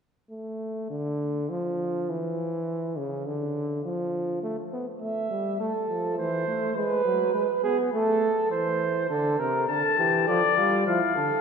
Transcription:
0.30 trombone A3
0.90 trombone D3
1.49 trombone F3
2.10 trombone E3
2.98 trombone C#3
3.27 trombone D3
3.85 trombone F3
4.43 trombone A3
4.73 trombone B3
5.01 trombone A3, flugelhorn E5
5.31 trombone G3
5.60 trombone A3, flugelhorn A4
5.89 trombone F3
6.18 trombone E3, flugelhorn C5
6.47 trombone A3
6.76 trombone G#3, flugelhorn B4
7.05 trombone F#3
7.34 trombone G#3
7.64 trombone B3, flugelhorn G#4
7.93 trombone A3, flugelhorn A4
8.51 trombone E3, flugelhorn C5
9.10 trombone D3, flugelhorn A4
9.39 trombone C3, flugelhorn A#4
9.68 trombone D3, flugelhorn A4, trumpet A5
9.98 trombone E3, flugelhorn G4
10.27 trombone F3, flugelhorn A4, trumpet D5
10.57 trombone G3, flugelhorn F4
10.86 trombone F3, flugelhorn E4, trumpet F5
11.16 trombone D3, flugelhorn A4

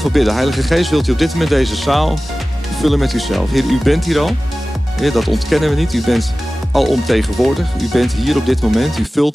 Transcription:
0.06 sub bass D#2, supersaw synth A#3 D#4 F#4 C#5 F#5, digital synth lead F#5, kick, closed hi-hat
0.18 closed hi-hat
0.30 open hi-hat, ride
0.41 sub bass D#2, supersaw synth A#3 D#4 F#4 C#5 F#5, digital synth lead F#5, closed hi-hat
0.53 kick, clap, closed hi-hat
0.65 closed hi-hat
0.77 sub bass D#2, supersaw synth A#3 D#4 F#4 C#5 G#5, digital synth lead G#5, open hi-hat, ride
0.88 closed hi-hat
1.00 kick, closed hi-hat
1.12 sub bass D#2, supersaw synth A#3 D#4 F#4 C#5 F#5, digital synth lead F#5, closed hi-hat
1.24 finger snap, open hi-hat, ride
1.35 sub bass D#2, supersaw synth A#3 D#4 F#4 C#5 A#5, digital synth lead A#5, closed hi-hat
1.47 kick, clap, closed hi-hat
1.59 closed hi-hat
1.70 open hi-hat, ride
1.82 sub bass D#2, supersaw synth A#3 D#4 F#4 C#5 A#5, digital synth lead A#5, finger snap, closed hi-hat
1.94 sub bass A#1, supersaw synth G#3 C#4 F4 A#4 F5, digital synth lead F5, kick, closed hi-hat
2.06 closed hi-hat
2.17 open hi-hat, ride
2.29 sub bass A#1, supersaw synth G#3 C#4 F4 A#4 F5, digital synth lead F5, closed hi-hat
2.41 kick, clap, closed hi-hat
2.52 closed hi-hat
2.64 sub bass A#1, supersaw synth G#3 C#4 F4 A#4 G#5, digital synth lead G#5, finger snap, open hi-hat, ride
2.76 closed hi-hat
2.88 kick, closed hi-hat
2.99 sub bass A#1, supersaw synth G#3 C#4 F4 A#4 F5, digital synth lead F5, closed hi-hat
3.11 finger snap, open hi-hat, ride
3.23 sub bass A#1, supersaw synth G#3 C#4 F4 A#4 A#5, digital synth lead A#5, closed hi-hat
3.34 kick, clap, closed hi-hat
3.46 closed hi-hat
3.58 open hi-hat, ride
3.70 sub bass A#1, supersaw synth G#3 C#4 F4 A#4 A#5, digital synth lead A#5, finger snap
3.81 sub bass C#2, supersaw synth G#3 F#4 F#5, digital synth lead F#5, kick, closed hi-hat
3.93 closed hi-hat
4.05 open hi-hat, ride
4.16 sub bass C#2, supersaw synth G#3 C#4 F#4 C#5 F#5, digital synth lead F#5, closed hi-hat
4.28 kick, clap, closed hi-hat
4.40 closed hi-hat
4.52 sub bass C#2, supersaw synth G#3 C#4 F#4 C#5 G#5, digital synth lead G#5, open hi-hat, ride
4.63 closed hi-hat
4.75 kick, closed hi-hat
4.87 sub bass C#2, supersaw synth G#3 C#4 F#4 C#5 F#5, digital synth lead F#5, closed hi-hat
4.98 finger snap, open hi-hat, ride
5.10 sub bass C#2, supersaw synth G#3 C#4 F#4 C#5 A#5, digital synth lead A#5, closed hi-hat
5.22 kick, clap, closed hi-hat
5.34 closed hi-hat
5.45 open hi-hat, ride
5.57 sub bass C#2, supersaw synth G#3 C#4 F#4 C#5 A#5, digital synth lead A#5, finger snap, closed hi-hat
5.69 sub bass D#2, supersaw synth A#3 D#4 F#4 C#5 F#5, digital synth lead F#5, kick, closed hi-hat
5.81 closed hi-hat
5.92 open hi-hat, ride
6.04 sub bass D#2, supersaw synth A#3 D#4 F#4 C#5 F#5, digital synth lead F#5
6.16 kick, clap, closed hi-hat
6.27 closed hi-hat
6.39 sub bass D#2, supersaw synth A#3 D#4 F#4 C#5 G#5, digital synth lead G#5, finger snap, open hi-hat, ride
6.51 closed hi-hat
6.63 kick, closed hi-hat
6.74 sub bass D#2, supersaw synth A#3 D#4 F#4 C#5 F#5, digital synth lead F#5, closed hi-hat
6.86 finger snap, open hi-hat, ride
6.98 sub bass D#2, supersaw synth A#3 D#4 F#4 C#5 A#5, digital synth lead A#5, closed hi-hat
7.09 kick, clap, closed hi-hat
7.21 closed hi-hat
7.33 open hi-hat, ride
7.45 sub bass D#2, supersaw synth A#3 D#4 F#4 C#5 A#5, digital synth lead A#5, finger snap, closed hi-hat
7.56 sub bass D#2, supersaw synth A#3 D#4 F#4 C#5 F#5, digital synth lead F#5, kick, closed hi-hat
7.68 closed hi-hat
7.80 open hi-hat, ride
7.91 sub bass D#2, supersaw synth A#3 D#4 F#4 C#5 F#5, digital synth lead F#5, closed hi-hat
8.03 kick, clap, closed hi-hat
8.15 closed hi-hat
8.27 sub bass D#2, supersaw synth A#3 D#4 F#4 C#5 G#5, digital synth lead G#5, open hi-hat, ride
8.38 closed hi-hat
8.50 kick, closed hi-hat
8.62 sub bass D#2, supersaw synth A#3 D#4 F#4 C#5 F#5, digital synth lead F#5, closed hi-hat
8.74 finger snap, open hi-hat, ride
8.85 sub bass D#2, supersaw synth A#3 D#4 F#4 C#5 A#5, digital synth lead A#5, closed hi-hat
8.97 kick, clap, closed hi-hat

